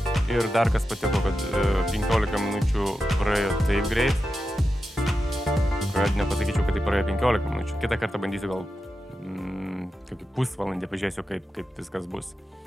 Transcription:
Already playing: G1
0.06 F4 G4 A#4 D5 A5, cabasa
0.16 kick, clap, ride, cabasa
0.30 D1 F4 G4 A#4 D5 A5
0.40 open hi-hat, cabasa
0.55 cabasa
0.65 F1, kick, ride, cabasa
0.89 open hi-hat, cabasa
1.04 C2 C4 F4 A4 C5 F5, cabasa
1.14 kick, clap, ride, cabasa
1.39 open hi-hat, cabasa
1.53 F1 C4 F4 A4 C5 F5, cabasa
1.63 C4 F4 A4 C5 F5, kick, ride, cabasa
1.78 C4 F4 A4 C5 F5
1.88 F1, open hi-hat, cabasa
2.02 C4 F4 A4 C5 A5, cabasa
2.12 kick, clap, ride, cabasa
2.27 C2 C4 F4 A4 C5 A5, clap
2.37 open hi-hat, cabasa
2.52 cabasa
2.62 E1, kick, ride, cabasa
2.86 open hi-hat, cabasa
3.00 D1 E4 G4 A#4 C5 E5, cabasa
3.11 kick, clap, ride, cabasa
3.35 open hi-hat, cabasa
3.50 E1 E4 G4 A#4 C5 E5, cabasa
3.60 E4 G4 A#4 C5 E5, kick, ride, cabasa
3.74 E4 G4 A#4 C5 E5
3.84 E1, open hi-hat, cabasa
3.99 E4 G4 A#4 C5 A5, cabasa
4.09 kick, clap, ride, cabasa
4.23 C2 E4 G4 A#4 C5 A5
4.34 open hi-hat, cabasa
4.48 cabasa
4.58 D2, kick, ride, cabasa
4.83 open hi-hat, cabasa
4.97 C2 D4 F4 A4 D5 F5, cabasa
5.08 kick, clap, ride, cabasa
5.32 open hi-hat, cabasa
5.46 D2 D4 F4 A4 D5 F5, cabasa
5.57 D4 F4 A4 D5 F5, kick, ride, cabasa
5.71 D4 F4 A4 D5 F5
5.81 G2, open hi-hat, cabasa
5.96 F2 D4 F4 A4 D5 A5, cabasa
6.06 kick, clap, ride, cabasa
6.20 D2 D4 F4 A4 D5 A5, clap
6.30 open hi-hat, cabasa
6.45 cabasa
6.55 D2 D4 F4 A4 D5 F5, kick

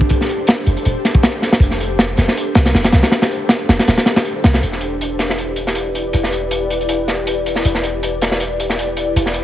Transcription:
0.01 kick
0.09 kick, closed hi-hat
0.21 snare
0.29 closed hi-hat
0.47 snare, closed hi-hat
0.66 F1, closed hi-hat
0.77 closed hi-hat
0.85 D1, closed hi-hat
1.05 snare, closed hi-hat
1.15 kick
1.23 snare, closed hi-hat
1.42 snare, closed hi-hat
1.52 snare, closed hi-hat
1.60 F1, kick, closed hi-hat
1.70 snare
1.80 closed hi-hat
1.99 snare, closed hi-hat
2.17 F1, snare, closed hi-hat
2.28 snare
2.37 closed hi-hat
2.55 C2, snare, closed hi-hat
2.66 snare, closed hi-hat
2.74 F1, snare, closed hi-hat
2.84 snare, closed hi-hat
2.92 C2, snare, closed hi-hat
3.03 snare, closed hi-hat
3.12 snare, closed hi-hat
3.22 snare, closed hi-hat
3.31 closed hi-hat
3.49 snare, closed hi-hat
3.69 F1, snare, closed hi-hat
3.79 snare, closed hi-hat
3.87 D1, snare, closed hi-hat
3.97 snare, closed hi-hat
4.06 snare, closed hi-hat
4.16 snare, closed hi-hat
4.25 closed hi-hat
4.44 C2, snare, closed hi-hat
4.54 snare, closed hi-hat
4.63 E1 E4 G4 B4 D5, closed hi-hat
4.72 snare
4.81 closed hi-hat
5.01 closed hi-hat
5.19 snare, closed hi-hat
5.30 snare
5.38 closed hi-hat
5.56 closed hi-hat
5.67 snare
5.75 closed hi-hat
5.95 closed hi-hat
6.13 E1, closed hi-hat
6.23 snare
6.33 closed hi-hat
6.51 closed hi-hat
6.70 closed hi-hat
6.81 closed hi-hat
6.89 closed hi-hat
7.08 snare, closed hi-hat
7.27 closed hi-hat
7.46 closed hi-hat
7.56 snare
7.65 E1 E4 G4 B4 D5, closed hi-hat
7.75 snare
7.83 closed hi-hat
8.03 closed hi-hat
8.21 snare, closed hi-hat
8.31 snare
8.40 closed hi-hat
8.60 closed hi-hat
8.70 snare
8.79 closed hi-hat
8.97 closed hi-hat
9.16 E1, closed hi-hat
9.26 snare
9.34 closed hi-hat

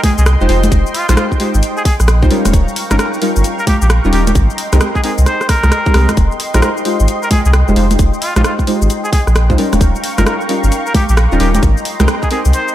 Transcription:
Already playing: G#3 D#4 F4 G4 C5 D#5 G5 C6
0.03 G#4, kick, open hi-hat, high conga
0.18 C2 G#4, shaker
0.26 cross-stick, closed hi-hat, shaker
0.41 F1 G#3 D#4 F4 G4 C5, shaker
0.49 F1 G#3 D#4 F4 G4 C5, open hi-hat
0.64 closed hi-hat, high conga, shaker
0.72 F1, kick, closed hi-hat, shaker
0.86 shaker
0.94 F4, open hi-hat
1.09 A#1 G#3 D#4 F4 G4 C5, cross-stick, closed hi-hat, high conga, shaker
1.17 F4, cross-stick, closed hi-hat, shaker
1.32 kick, shaker
1.40 G#3 D#4 F4 G4 C5, open hi-hat
1.55 G#1, shaker
1.63 closed hi-hat, shaker
1.77 G#4, shaker
1.85 G#4, kick, open hi-hat
2.00 A#1, cross-stick, shaker
2.08 cross-stick, closed hi-hat, shaker
2.23 C2 G#3 D#4 F4 G4 C5, kick, shaker
2.31 G3 C#4 D#4 F4 A#4 F5 A#5 C#6, open hi-hat
2.45 D#1, cross-stick, closed hi-hat, high conga, shaker
2.53 D#1, kick, closed hi-hat, shaker
2.68 shaker
2.76 open hi-hat
2.90 G1 G3 C#4 D#4 F4 A#4, cross-stick, closed hi-hat, high conga, shaker
2.99 A#4, cross-stick, closed hi-hat, shaker
3.14 shaker
3.22 G3 C#4 D#4 F4 A#4, open hi-hat
3.36 G1, shaker
3.44 closed hi-hat, shaker
3.59 A#4, shaker
3.67 G4, kick, open hi-hat, high conga
3.82 A#1 G4, shaker
3.90 cross-stick, closed hi-hat, shaker
4.05 D#1 G3 C#4 D#4 F4 A#4, shaker
4.12 D#1 G3 C#4 D#4 F4 G4 A#4, open hi-hat
4.27 G4, closed hi-hat, high conga, shaker
4.35 G#1 D#5 G5 C6, kick, closed hi-hat, shaker
4.50 shaker
4.58 open hi-hat
4.73 C2 G#3 C4 D#4 G4 A#4, cross-stick, closed hi-hat, high conga, shaker
4.81 cross-stick, closed hi-hat, shaker
4.95 G#4, kick, shaker
5.04 G#3 C4 D#4 G4 G#4 A#4, open hi-hat
5.18 C2, shaker
5.26 C5, cross-stick, closed hi-hat, shaker
5.41 cross-stick, shaker
5.49 A#4, kick, cross-stick, open hi-hat
5.63 C2, cross-stick, closed hi-hat, high conga, shaker
5.72 cross-stick, closed hi-hat, shaker
5.86 G#3 C4 D#4 G4 A#4, kick, shaker
5.94 C2 G#3 C4 D#4 G4 A#4, cross-stick, open hi-hat
6.09 cross-stick, closed hi-hat, high conga, shaker
6.17 F1, kick, closed hi-hat, shaker
6.32 shaker
6.40 open hi-hat
6.54 A#1 G#3 D#4 F4 G4 A#4 C5, cross-stick, closed hi-hat, high conga, shaker
6.62 A#4, cross-stick, closed hi-hat, shaker
6.77 shaker
6.85 G#3 D#4 F4 G4 C5, open hi-hat
7.00 G#1, shaker
7.08 closed hi-hat, shaker
7.23 A#4, shaker
7.31 G#4, kick, open hi-hat, high conga
7.45 C2 G#4, shaker
7.53 cross-stick, closed hi-hat, shaker
7.68 F1 G#3 D#4 F4 G4 C5, shaker
7.76 F1 G#3 D#4 F4 G4 C5, open hi-hat
7.91 closed hi-hat, high conga, shaker
7.99 F1, kick, closed hi-hat, shaker
8.13 shaker
8.22 F4, open hi-hat
8.36 A#1 G#3 D#4 F4 G4 C5, cross-stick, closed hi-hat, high conga, shaker
8.44 F4, cross-stick, closed hi-hat, shaker
8.59 kick, shaker
8.67 G#3 D#4 F4 G4 C5, open hi-hat
8.82 G#1, shaker
8.90 closed hi-hat, shaker
9.04 G#4, shaker
9.13 G#4, kick, open hi-hat
9.27 A#1, cross-stick, shaker
9.36 cross-stick, closed hi-hat, shaker
9.50 C2 G#3 D#4 F4 G4 C5, kick, shaker
9.58 G3 C#4 D#4 F4 A#4 F5 A#5 C#6, open hi-hat
9.73 D#1, cross-stick, closed hi-hat, high conga, shaker
9.81 D#1, kick, closed hi-hat, shaker
9.95 shaker
10.04 open hi-hat
10.18 G1 G3 C#4 D#4 F4 A#4, cross-stick, closed hi-hat, high conga, shaker
10.26 A#4, cross-stick, closed hi-hat, shaker
10.41 shaker
10.49 G3 C#4 D#4 F4 A#4, open hi-hat
10.64 G1, shaker
10.72 closed hi-hat, shaker
10.86 A#4, shaker
10.94 G4, kick, open hi-hat, high conga
11.09 A#1 G4, shaker
11.17 cross-stick, closed hi-hat, shaker
11.32 D#1 G3 C#4 D#4 F4 A#4, shaker
11.40 D#1 G3 C#4 D#4 F4 G4 A#4, open hi-hat
11.55 G4, closed hi-hat, high conga, shaker
11.63 G#1 D#5 C6, kick, closed hi-hat, shaker
11.77 shaker
11.85 open hi-hat
12.00 C2 G#3 C4 D#4 G4 A#4, cross-stick, closed hi-hat, high conga, shaker
12.08 cross-stick, closed hi-hat, shaker
12.22 G#4, kick, shaker
12.31 G#3 C4 D#4 G4 G#4 A#4, open hi-hat
12.45 C2, shaker
12.53 C5, closed hi-hat, shaker
12.68 shaker

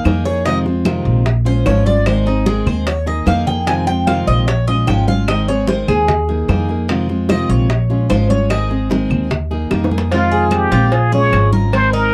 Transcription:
Already playing: F5
0.04 F2 D#3 A#3 D#4 G#4, high bongo, low bongo, high conga, claves
0.25 A#3 D#4 G#4 C#5, high bongo, high conga
0.45 C3 D#3 G#3 C4 F4 D#5, high bongo, high conga
0.65 G#3 C4 F4, high bongo, high conga
0.85 C3 D#3 G#3 C4 F4, high bongo, high conga, claves
1.05 A#1
1.26 muted steel-string acoustic guitar stroke, high bongo, high conga
1.45 G#3 C#4 F4 C5, high bongo, high conga
1.66 G#1 F3 G#3 C#4 F4 C#5, high bongo, low bongo, high conga, claves
1.86 G#3 C#4 F4 D5, high bongo, high conga
2.06 D#3 G#3 C4 G#4 C5, high bongo, high conga, claves
2.26 G#3 C4 D#4 G#4, high bongo, high conga
2.46 D#3 G#3 C4 G#4, high bongo, high conga
2.66 D#2 C5, high conga, low conga, claves
2.87 C#5, muted steel-string acoustic guitar stroke, high bongo, high conga
3.06 A#3 D#4 G#4 D#5, high bongo, high conga
3.26 F2 D#3 A#3 D#4 G#4 F5, high bongo, low bongo, high conga, claves
3.46 A#3 D#4 G#4 G5, high bongo, low conga
3.66 C3 D#3 G#3 C4 F4 G#5, high bongo, high conga
3.86 G#3 C4 F4 G5, high bongo, high conga
4.07 C3 D#3 G#3 C4 F4 F5, high bongo, high conga, claves
4.27 A#1 D#5
4.48 C#5, muted steel-string acoustic guitar stroke, high bongo, high conga
4.67 G#3 C#4 F4 D#5, high bongo, high conga
4.87 G#1 F3 G#3 C#4 F4 G5, high bongo, low bongo, high conga, claves
5.08 G#3 C#4 F4 F5, high bongo, high conga
5.28 D#3 G#3 C4 G#4 D#5, high bongo, claves
5.48 G#3 C4 G#4 C#5, high bongo, high conga
5.67 D#3 G#3 C4 G#4 C5, high bongo, high conga
5.88 D#2 G#4, high conga, low conga, claves
6.08 muted steel-string acoustic guitar stroke, high bongo, high conga, low conga
6.29 A#3 D#4 G#4, high bongo, high conga
6.48 F2 D#3 A#3 D#4 G#4, high bongo, low bongo, high conga, claves
6.68 A#3 D#4 G#4, high bongo, high conga
6.88 C3 D#3 G#3 C4 F4, high bongo, high conga
7.09 G#3 C4 F4, high bongo, high conga
7.29 C3 D#3 G#3 C4 F4 D#5, high bongo, high conga, claves
7.49 A#1 C#5
7.70 muted steel-string acoustic guitar stroke, high bongo, high conga
7.90 G#3 C#4 F4, high bongo, high conga
8.10 G#1 F3 G#3 C#4 F4 C5, high bongo, low bongo, high conga, claves
8.30 G#3 C#4 F4 C#5, high bongo, high conga
8.50 D#3 G#3 C4 G#4 D#5, high bongo, claves
8.70 G#3 C4 G#4, high bongo, high conga
8.90 D#3 G#3 C4 G#4, high bongo, high conga
9.10 D#2, high conga, low conga, claves
9.31 muted steel-string acoustic guitar stroke, high bongo, high conga, low conga
9.51 A#3 D#4 G#4, high bongo, high conga
9.71 F2 D#3 A#3 D#4 G#4, high bongo, high conga, claves
9.84 low bongo
9.91 A#3 D#4 G#4, high conga
9.98 low bongo
10.11 C3 D#3 G#3 C4 F4, cowbell, high conga
10.31 G#4, high conga
10.51 G4, cowbell, high conga, claves
10.71 A#1 D#3 G#3 C4 F4, cowbell
10.92 G#4, muted steel-string acoustic guitar stroke, cowbell, high conga
11.12 G#3 C#4 F4 G#4 C#5, high conga
11.32 G#1 F3 G#3 C#4 F4, cowbell, high conga, claves
11.53 A#4, high conga
11.72 D#3 G#3 C4 G#4 C5, cowbell, high conga, claves
11.93 D#4 A#4, high conga

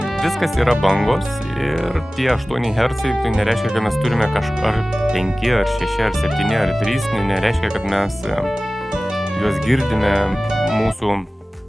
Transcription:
Already playing: G2
0.01 D4 G4
0.18 G4
0.38 D4
0.53 D2 E4 A4
0.71 D4
0.89 G4
1.06 A1
1.25 C#4
1.42 C#4
1.78 E4
1.94 E2
2.12 A4
2.29 C#2 C#4
2.47 C2
2.64 E4
2.83 G4
2.98 G4
3.34 G2 C4 B4
3.52 E4 D5
3.69 C5
3.88 D2
4.05 A4 B4
4.22 D4 A4
4.42 F#4
4.57 F#4
4.75 A1
4.92 D5
5.09 F#4
5.27 G1
5.45 D5
5.62 A#4
5.79 A#4 A5
6.14 D2 D4 D5
6.31 G4 F#5
6.49 D5 E5
6.66 A1
6.84 G4 D5
7.01 C#4 C#5
7.18 A4
7.36 E4
7.54 E2
7.70 C#5
7.88 E4
8.06 B1
8.23 D5
8.43 A4
8.57 A4
8.92 F#2 D4 B4
9.10 F#4 D5
9.27 D4 C#5
9.45 D2
9.62 A4
9.80 D4 B4
9.99 B4
10.15 F#4
10.32 A1 D5
10.50 D5 F#5
10.67 F#4 E5
10.85 G1

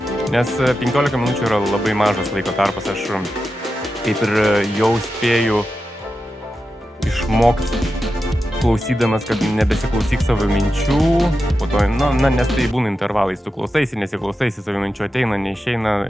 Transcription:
Already playing: G3 A3 C4 E4 G4 A4 E5 A5, riser
0.06 G3 C4 E4 A4, closed hi-hat
0.17 G3 C4 E4 G4 A4 E5 C6
0.27 kick, closed hi-hat
0.37 C4 G4 A4 E5 C6
0.47 C4 G4 A4 E5 G5, snare, closed hi-hat
0.65 F3 C4 D4 F4 A4 C5 D5 A5, kick, snare, closed hi-hat
0.87 snare, closed hi-hat
0.97 D5
1.06 kick, snare, closed hi-hat
1.24 F3 C4 D4 C5, snare, closed hi-hat
1.28 A4
1.46 C4 F4 A4 D5 A5, kick, snare, closed hi-hat
1.66 snare, closed hi-hat
1.86 A4, kick, snare, closed hi-hat
1.96 C4 F4 A4 D5 A5
2.06 snare, closed hi-hat
2.16 C5
2.24 G3 A#3 C4 E4 A#4, kick, snare, closed hi-hat
2.45 E5, snare, closed hi-hat
2.65 C5, kick, snare, closed hi-hat
2.83 G3 C4 E4 A#4, snare, closed hi-hat
3.05 kick, snare, closed hi-hat
3.25 snare, closed hi-hat
3.36 C4 G4 A#4 E5 A#5
3.45 kick, snare, closed hi-hat
3.65 snare, closed hi-hat
3.75 C4 G4 A#4 E5 A5
3.83 G3 D4 F4 A#4 D5 F5, kick, snare, closed hi-hat
3.87 A#4
3.95 snare
4.04 snare, closed hi-hat
4.15 E5, snare
4.24 kick, snare, closed hi-hat
4.35 snare
4.42 G3 D4 F4 D5, snare, closed hi-hat
4.46 A#4
4.55 snare
4.64 D4 G4 A#4 F5, kick, snare, closed hi-hat
4.75 snare
4.84 snare, closed hi-hat
4.94 snare
5.04 A4, kick, snare, closed hi-hat
5.14 C4 G4 A4 E5 A5, snare
5.24 snare, closed hi-hat
5.34 D5, snare
5.42 G3 C4 E4 A4
6.02 G3 C4 E4 A4
6.42 G3 C4 E4 A4
6.52 G3 C4 E4 A4
7.02 D1 C3 C4 F4 A4 C5 D5 A5, kick, closed hi-hat, crash, impact
7.22 closed hi-hat
7.33 D5
7.42 closed hi-hat
7.62 C5, closed hi-hat
7.67 closed hi-hat
7.73 snare
7.82 D1 C4 F4 A4 D5 A5, snare, closed hi-hat
8.02 snare, closed hi-hat
8.22 A4, closed hi-hat
8.32 D1, kick
8.42 closed hi-hat
8.52 C5
8.61 A#3, kick, closed hi-hat
8.81 E5, closed hi-hat
9.01 C5, closed hi-hat
9.21 A#4, closed hi-hat
9.26 closed hi-hat
9.32 snare
9.41 snare, closed hi-hat
9.61 kick, closed hi-hat
9.71 E1 C4 G4 A#4 E5 A#5, snare
9.81 closed hi-hat
10.01 kick, snare, closed hi-hat
10.11 E1 C4 G4 A#4 E5 A5
10.20 G1 G3 D5, kick, closed hi-hat
10.40 closed hi-hat
10.51 E5
10.60 closed hi-hat
10.80 D5, closed hi-hat
10.85 closed hi-hat
10.90 snare
11.00 G1 D4 G4 A#4 F5 A#5, snare, closed hi-hat
11.20 snare, closed hi-hat
11.40 A4, closed hi-hat
11.50 A1, kick
11.59 C3 A3 E4 G4, closed hi-hat
11.70 D5
11.79 kick, closed hi-hat
11.99 F5, closed hi-hat
12.19 D5, closed hi-hat
12.39 C5, closed hi-hat
12.44 closed hi-hat
12.49 snare
12.59 snare, closed hi-hat

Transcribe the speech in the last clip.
Nes 15 e, minučių yra labai mažas laiko tarpas, aš kaip ir jau spėju išmokti klausydamas, kad nebesiklausyk savo minčių, po to, na, na nes tai būna intervalais, tu klausaisi, nesiklausaisi savo minčių, ateina, neišeina,